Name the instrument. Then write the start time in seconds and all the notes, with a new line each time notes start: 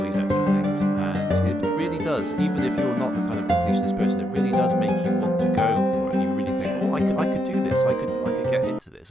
nylon-string guitar
Already playing: G3 D4 D5
0.14 G3 D4
0.30 D3 C5
0.46 G3 D4
0.63 G3 D5
0.80 G3 D4
0.97 D3
1.14 G3 D4 D#5
1.30 F#2 D5
1.46 A3 D4
1.62 A3 A#4
1.81 A3 D4
2.00 A4
2.18 A3 D4
2.38 F#3
2.58 A3 D4
2.78 A3 D5
2.97 A3 D4
3.15 F#3
3.33 A3 D4
3.49 F2 F5
3.66 G3 B3
3.83 G3
3.99 G3 B3
4.36 G3 B3
4.53 F3 G5
4.70 G3 B3
4.88 G3 G#5
5.04 G3 B3
5.22 F3
5.39 G3 B3
5.57 D#3 G5
5.75 G3 C4
5.93 G3
6.12 G3 C4
6.47 G3 C4
6.64 C4 D5
6.81 G3 C4
6.99 G3 D#5
7.18 G3 C4
7.36 C4
7.53 G3 C4
7.71 C3 C5
7.89 A#3 D#4
8.08 A#3
8.26 A#3 D#4
8.44 C3
8.63 A3 D#4